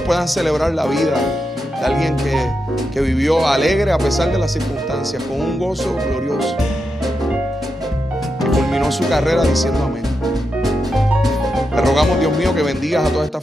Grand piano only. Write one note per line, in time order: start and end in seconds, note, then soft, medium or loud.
0.00 0.63 C5 medium
0.00 0.92 D#5 medium
0.84 0.95 A3 medium
0.84 0.95 C#4 medium
0.84 0.95 D#4 medium
0.84 0.96 G#4 medium
0.96 1.15 A4 medium
0.96 1.15 C#5 medium
1.13 1.25 C4 medium
1.13 1.26 C#4 medium
1.13 1.26 F4 soft
1.13 1.26 G#4 medium
1.13 1.76 F5 medium
1.18 1.73 C#5 medium
1.73 1.78 G5 medium
1.78 1.83 D#5 medium
1.84 2.32 C4 medium
1.84 2.32 C#4 soft
1.84 2.33 F4 medium
1.84 2.36 G#5 medium
1.88 2.33 G#4 medium
1.88 2.34 F5 medium
2.33 3.33 A#5 medium
2.38 3.35 F#5 medium
2.68 2.77 A#3 medium
2.68 2.77 C4 soft
2.68 2.78 D#4 medium
2.68 2.78 F#4 medium
3.37 3.56 C5 medium
3.42 3.57 G#4 medium
3.53 3.67 A#3 medium
3.53 3.67 D#4 soft
3.53 3.67 F4 medium
3.53 4.11 D#5 medium
3.57 3.67 A#4 medium
3.98 4.15 A#3 medium
3.98 4.15 D#4 soft
3.98 4.16 F4 medium
3.98 4.16 G#4 medium
4.14 4.26 F5 medium
4.21 4.30 C#5 medium
4.25 4.75 D#5 medium
4.30 4.75 A#4 medium
4.76 5.75 D#5 medium
4.82 5.78 A#4 medium
4.90 5.06 A#3 medium
4.90 5.06 C#4 soft
4.90 5.07 F4 medium
4.90 5.07 A4 medium
5.39 5.49 A#3 medium
5.39 5.49 D#4 medium
5.39 5.49 E4 medium
5.39 5.49 G#4 medium
5.79 5.98 C5 medium
5.84 5.99 G#4 medium
5.97 6.41 D#5 medium
6.01 6.39 C5 medium
6.30 6.40 G#3 medium
6.30 6.40 C4 medium
6.30 6.40 D#4 medium
6.30 6.41 G4 medium
6.39 6.59 F5 medium
6.43 6.59 C5 medium
6.58 6.99 A#4 medium
6.58 7.01 D5 medium
7.00 7.30 C5 medium
7.00 7.32 E5 medium
7.19 7.30 A#3 medium
7.19 7.30 C#4 medium
7.19 7.30 F4 medium
7.19 7.30 G4 medium
7.30 7.78 C#5 medium
7.30 7.81 F5 medium
7.80 8.38 C5 medium
7.80 8.36 E5 medium
8.11 8.39 A#4 medium
8.11 8.38 F#5 medium
8.39 8.50 F2 medium
8.39 8.50 G#3 medium
8.39 8.50 C4 medium
8.39 8.51 D#4 medium
8.39 8.51 G4 medium
8.54 8.71 C5 medium
8.54 8.70 G#5 medium
8.72 9.01 G#4 medium
8.72 9.02 F5 medium
9.03 9.31 G4 medium
9.03 9.30 D#5 medium
9.31 9.70 G#3 medium
9.31 9.71 C4 medium
9.31 9.46 D#4 medium
9.31 9.71 G4 medium
9.31 9.42 C#5 medium
9.35 9.44 F4 medium
9.45 9.62 D#4 medium
9.45 9.63 C5 medium
9.63 9.73 G#4 medium
9.63 10.49 E5 medium
9.73 9.89 A#3 medium
9.73 9.90 C#4 medium
9.73 9.90 E4 medium
9.73 9.90 G#4 medium
10.21 10.32 A#3 medium
10.21 10.32 C#4 medium
10.21 10.32 E4 medium
10.21 10.32 A#4 medium
10.52 10.81 F#4 medium
10.52 10.80 D#5 medium
10.63 10.80 A#3 medium
10.63 10.80 C#4 medium
10.63 10.80 E4 medium
10.63 10.81 G#4 medium
10.92 11.11 C5 medium
10.92 11.10 G5 loud
11.11 11.42 C#5 medium
11.11 11.42 A#5 loud
11.40 11.54 C5 medium
11.40 11.53 G#5 medium
11.53 11.62 C5 medium
11.53 11.58 G5 medium
11.72 12.11 A#3 medium
11.72 12.11 C4 medium
11.72 12.12 D#4 medium
11.72 11.86 G4 medium
11.72 11.84 F5 medium
11.76 11.85 G#4 medium
11.84 12.03 G4 medium
11.84 12.03 D#5 medium
12.03 12.13 F#4 medium
12.03 12.89 C#5 medium
12.13 12.30 A3 medium
12.13 12.31 C#4 medium
12.13 12.30 D#4 medium
12.13 12.31 F#4 medium
12.43 12.61 A3 medium
12.43 12.61 C#4 medium
12.43 12.61 D#4 soft
12.43 12.61 A4 medium
12.92 13.22 F#4 medium
12.92 13.20 D#5 medium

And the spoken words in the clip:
puedan celebrar la vida de alguien que, que vivió alegre a pesar de las circunstancias, con un gozo glorioso, que culminó su carrera diciendo amén. Te rogamos, Dios mío, que bendigas a toda esta